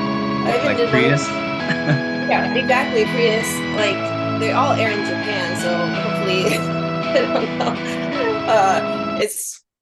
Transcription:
Already playing: C#3 G#3 C#4 E4
0.07 C#5
0.14 C#5
0.23 C#5
0.30 C#5
0.38 C#5
0.46 C#5
0.50 C#3 G#3 C#4 E4 E5
0.60 E5
0.68 E5
0.76 E5
0.83 C#3 C#4 E5
0.87 G#3 E4
0.91 E5
1.00 E5
1.08 E5
1.17 E5
1.22 C#3 G#3 C#4 E4 E5
1.32 E5
1.39 E5
1.47 E5
1.59 E3 G#3 B3 E4 G#5
1.68 G#5
1.76 G#5
1.84 G#5
1.92 G#5
2.01 G#5
2.08 G#5
2.15 G#5
2.23 G#5
2.32 G#5
2.39 G#5
2.47 G#5
2.56 G#5
2.63 G#5
2.68 E3 G#3 B3 E4 B5
2.76 B5
2.84 B5
2.90 B5
2.98 B5
3.05 E3 G#3 B3 E4 B5
3.13 B5
3.19 B5
3.29 B5
3.35 B5
3.40 E3 G#3 B3 E4 B5
3.50 B5
3.58 B5
3.65 B5
3.74 A2 B5
3.78 E3 A3 C#4 E4 E5
3.86 E5
3.92 E5
4.00 E5
4.07 E5
4.15 E5
4.23 E5
4.29 E5
4.37 E5
4.44 E5
4.52 E5
4.60 E5
4.67 E5
4.75 E5
4.86 A2 E3 A3 C#4 E4 G#5
4.94 G#5
5.00 G#5
5.08 G#5
5.16 G#5
5.21 A2 E3 A3 C#4 E4 G#5
5.32 G#5
5.39 G#5
5.47 G#5
5.58 A2 E3 A3 C#4 E4 F#5
5.67 F#5
5.74 F#5
5.81 F#5
5.89 F#5
5.94 E3 G3 B3 E4 E5
6.00 E5
6.09 E5
6.17 E5
6.25 E5
6.33 E5
6.41 E5
6.48 E5
6.57 E5
6.65 E5
6.72 E5
6.80 E5
6.89 E5
6.96 E5
7.03 E3 G3 B3 E4 E5
7.11 E5
7.20 E5
7.27 E5
7.39 E3 G3 B3 E4
7.76 E3 G3 B3 E4
8.12 C#3 G#3 C#4 E4 E5
8.23 E5
8.32 E5
8.39 E5
8.48 E5
8.55 E5
8.62 E5
8.71 E5
8.79 E5
8.87 E5
8.95 E5
9.04 E5
9.10 E5

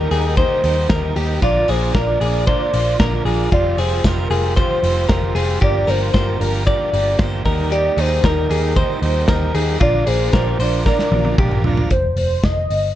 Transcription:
Already playing: D#3 G3 A#3 D#4 A#4
0.11 D#2 G3 A#3 D#4 G4 G#4 A#4, open hi-hat
0.37 D#3 G3 A#3 D#4 G4 A#4 C5, kick, closed hi-hat
0.63 D#2 G3 A#3 D#4 G4 A#4, open hi-hat
0.89 D#2 D#3 G3 A#3 D#4 G4 A#4, kick, snare, closed hi-hat
1.16 D#2 G3 A#3 D#4 G4 A#4, open hi-hat
1.42 A#1 A#2 D3 F3 A#3 D4 F4 A#4 D5, kick, closed hi-hat
1.68 A#1 F3 A#3 D4 F4 G#4 A#4 C5, open hi-hat
1.94 A#1 D3 F3 A#3 D4 F4 A#4 D5, kick, snare, closed hi-hat
2.20 A#1 F3 A#3 D4 F4 G#4 A#4, open hi-hat
2.47 A#2 D3 F3 A#3 D4 F4 A#4 C5 D5, kick, closed hi-hat
2.73 A#1 F3 A#3 D4 F4 C5, open hi-hat
2.99 A#1 D3 F3 A#3 D4 F4 A#4, kick, snare, closed hi-hat
3.24 A#1 F3 A#3 D4 F4 G#4 A#4, open hi-hat
3.51 F1 F3 G3 C4 F4 G4 C5 D5, kick, closed hi-hat
3.77 F1 G3 C4 F4 G4 G#4 C5, open hi-hat
4.04 F1 F3 G3 C4 F4 G4 A#4 C5, kick, snare, closed hi-hat
4.30 F1 G3 C4 F4 G4 G#4 C5, open hi-hat
4.56 F3 G3 C4 F4 G4 C5, kick, closed hi-hat
4.82 F1 G3 C4 F4 G4 C5, open hi-hat
5.09 F1 F3 G3 C4 F4 G4 A#4 C5, kick, snare, closed hi-hat
5.35 F1 G3 C4 F4 G4 G#4 C5, open hi-hat
5.61 G1 G2 D3 F3 A#3 D4 F4 G4 A#4 D5, kick, closed hi-hat
5.87 G1 F3 A#3 D4 F4 G4 A#4 C5, open hi-hat
6.13 G1 D3 F3 A#3 D4 F4 G4 A#4 C5, kick, snare, closed hi-hat
6.40 G1 F3 A#3 D4 F4 G4 A#4, open hi-hat
6.66 G2 D3 F3 A#3 D4 F4 G4 A#4 D5, kick, closed hi-hat
6.92 G1 F3 A#3 D4 F4 G4 A#4, open hi-hat
7.18 G1 D3 F3 A#3 D4 F4 G4 A#4 C5, kick, snare, closed hi-hat
7.45 D#2 G3 A#3 D#4 G4 A#4, kick, open hi-hat
7.70 D#3 G3 A#3 D#4 G4 D5, closed hi-hat
7.96 D#2 G3 A#3 D#4 G4 G#4 A#4 C5, open hi-hat
8.23 D#2 D#3 G3 A#3 D#4 G4 A#4, kick, snare, closed hi-hat
8.49 D#2 G3 A#3 D#4 G4 G#4 A#4, open hi-hat
8.75 D#3 G3 A#3 D#4 G4 A#4 C5, kick, closed hi-hat
9.02 D#2 G3 A#3 D#4 G4 A#4, open hi-hat
9.28 D#2 D#3 G3 A#3 D#4 G4 A#4, kick, snare, closed hi-hat
9.54 D#2 G3 A#3 D#4 G4 G#4 A#4, open hi-hat
9.80 A#1 A#2 D3 F3 A#3 D4 F4 A#4 D5, kick, closed hi-hat
10.06 A#1 F3 A#3 D4 F4 G#4 A#4 C5, open hi-hat
10.33 A#1 D3 F3 A#3 D4 F4 G4 A#4, kick, snare, closed hi-hat
10.59 A#1 F3 A#3 D4 F4 A#4 C5 D5, open hi-hat
10.85 A#2 D3 F3 A#3 D4 F4 A#4, kick, snare
10.99 snare
11.12 A#1 F3 A#3 D4 F4 A#4, high tom
11.25 high tom
11.38 A#1 D3 F3 A#3 D4 F4 G4 A#4, kick, mid tom
11.51 mid tom
11.64 A#1 F3 A#3 D4 F4 A#4, floor tom
11.77 floor tom
11.91 F1 C5, kick, closed hi-hat
12.16 F1 C5, open hi-hat
12.43 F1 D#5, kick, snare, closed hi-hat
12.70 G1, open hi-hat

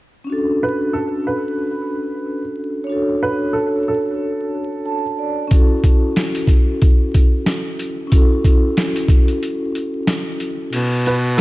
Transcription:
0.25 C#4 D4
0.30 F#4 A4
0.63 B4
0.93 A4
1.27 B4
2.84 D4 C#5
2.89 F#4 A4
3.23 B4
3.53 A4
3.88 A4
4.86 A5
5.18 D5
5.47 C#4 E4, closed hi-hat
5.51 F#4 A4, kick
5.84 kick, closed hi-hat
6.16 snare, closed hi-hat
6.35 closed hi-hat
6.47 kick, closed hi-hat
6.82 kick, closed hi-hat
7.14 kick, closed hi-hat
7.46 snare, closed hi-hat
7.79 closed hi-hat
8.07 C#4 E4
8.12 F#4 A4, kick, closed hi-hat
8.45 kick, closed hi-hat
8.77 snare, closed hi-hat
8.96 closed hi-hat
9.08 kick, closed hi-hat
9.28 closed hi-hat
9.43 closed hi-hat
9.75 closed hi-hat
10.07 snare, closed hi-hat
10.40 closed hi-hat
10.73 B2, closed hi-hat, crash
11.06 B4, closed hi-hat
11.37 A4

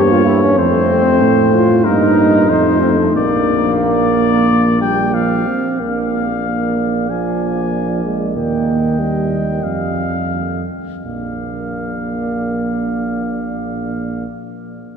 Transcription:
Already playing: G2 A#3 G4 C#5
0.11 F4
0.27 E4
0.43 C#4
0.58 F2 A3 C4 C5
1.22 A2
1.54 F4
1.84 G2 A#3 D#4 A#4
2.48 F2 A3 C5
2.81 C4
2.98 A3
3.15 A#1 A#3 D5
3.82 D5
4.81 G3 G5
5.14 F3 F5
5.47 C4
5.80 A#1 A#3 A#4 D5 F5
6.46 A#3
7.10 F3 G#5
8.04 G#3
8.35 D#2 A#3 D#5 G5
8.99 G3
9.63 F2 A4 F5
11.04 A#1 A#3 A#4 D5 F5

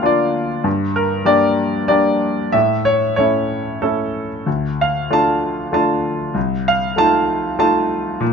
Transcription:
Already playing: D2 A#3 D4 F4 F5 G5
0.02 A#3 D4 F4 D5
0.64 G2
0.96 A#4
1.25 A#3 D4 G4 D5
1.88 A#3 D4 G4 D5
2.52 A2 E5
2.85 C#5
3.16 A3 C#4 E4 C#5
3.82 A3 C#4 E4 A4
4.46 D2
4.81 F5
5.10 A3 D4 F4 A5
5.72 A3 D4 F4 A5
6.34 C2
6.68 F5
6.96 A3 D#4 F4 A5
7.59 A3 D#4 F4 A5
8.20 A#2

